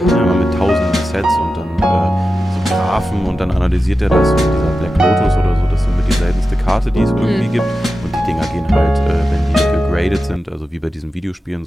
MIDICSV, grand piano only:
0, 0, Header, 1, 2, 480
1, 0, Start_track
1, 0, Tempo, 863309
1, 33, Time_signature, 4, 2, 24, 8
1, 5761, End_track
2, 0, Start_track
2, 0, Title_t, "Grand piano"
2, 0, Program_c, 0, 0
2, 0, Control_c, 0, 64, 127
2, 3, Note_on_c, 0, 53, 56
2, 23, Note_on_c, 0, 54, 53
2, 41, Control_c, 0, 64, 0
2, 45, Note_on_c, 0, 58, 55
2, 63, Note_on_c, 0, 61, 61
2, 152, Control_c, 0, 64, 127
2, 382, Note_on_c, 0, 75, 70
2, 688, Note_on_c, 0, 82, 80
2, 696, Note_off_c, 0, 75, 0
2, 1009, Note_off_c, 0, 82, 0
2, 1011, Note_on_c, 0, 77, 50
2, 1013, Note_on_c, 0, 80, 78
2, 1021, Note_on_c, 0, 73, 56
2, 1495, Note_off_c, 0, 80, 0
2, 1501, Note_off_c, 0, 73, 0
2, 1505, Note_on_c, 0, 78, 62
2, 1509, Note_on_c, 0, 73, 40
2, 1517, Note_on_c, 0, 70, 41
2, 1869, Note_off_c, 0, 78, 0
2, 1934, Note_off_c, 0, 53, 0
2, 1936, Note_off_c, 0, 77, 0
2, 1943, Note_off_c, 0, 54, 0
2, 1946, Note_off_c, 0, 73, 0
2, 1950, Note_off_c, 0, 70, 0
2, 1955, Note_off_c, 0, 58, 0
2, 1956, Control_c, 0, 64, 0
2, 1964, Note_off_c, 0, 61, 0
2, 2057, Control_c, 0, 64, 127
2, 2278, Note_on_c, 0, 51, 54
2, 2287, Note_on_c, 0, 73, 69
2, 2288, Note_on_c, 0, 54, 46
2, 2296, Note_on_c, 0, 57, 43
2, 2302, Note_on_c, 0, 66, 48
2, 2302, Note_on_c, 0, 69, 50
2, 2308, Note_on_c, 0, 61, 55
2, 2745, Note_off_c, 0, 73, 0
2, 2779, Note_on_c, 0, 78, 98
2, 2791, Note_off_c, 0, 69, 0
2, 2794, Note_on_c, 0, 75, 62
2, 2800, Note_on_c, 0, 69, 58
2, 3222, Note_off_c, 0, 66, 0
2, 3708, Note_off_c, 0, 78, 0
2, 3715, Note_off_c, 0, 75, 0
2, 3718, Note_off_c, 0, 69, 0
2, 3862, Note_on_c, 0, 53, 40
2, 3869, Note_off_c, 0, 51, 0
2, 3871, Note_on_c, 0, 56, 41
2, 3874, Note_off_c, 0, 54, 0
2, 3876, Control_c, 0, 64, 0
2, 3878, Note_off_c, 0, 57, 0
2, 3880, Note_on_c, 0, 58, 36
2, 3882, Note_off_c, 0, 61, 0
2, 3890, Note_on_c, 0, 61, 45
2, 3974, Control_c, 0, 64, 127
2, 4220, Note_on_c, 0, 73, 59
2, 4523, Note_on_c, 0, 80, 62
2, 4535, Note_off_c, 0, 73, 0
2, 4847, Note_off_c, 0, 80, 0
2, 4849, Note_on_c, 0, 77, 65
2, 4868, Note_on_c, 0, 68, 49
2, 4870, Note_on_c, 0, 73, 50
2, 5307, Note_on_c, 0, 75, 69
2, 5329, Note_off_c, 0, 68, 0
2, 5334, Note_off_c, 0, 77, 0
2, 5338, Note_on_c, 0, 68, 46
2, 5691, Note_off_c, 0, 75, 0
2, 5761, Note_off_c, 0, 53, 0
2, 5761, Note_off_c, 0, 56, 0
2, 5761, Note_off_c, 0, 58, 0
2, 5761, Note_off_c, 0, 61, 0
2, 5761, Note_off_c, 0, 68, 0
2, 5761, Note_off_c, 0, 73, 0
2, 5761, End_track
0, 0, End_of_file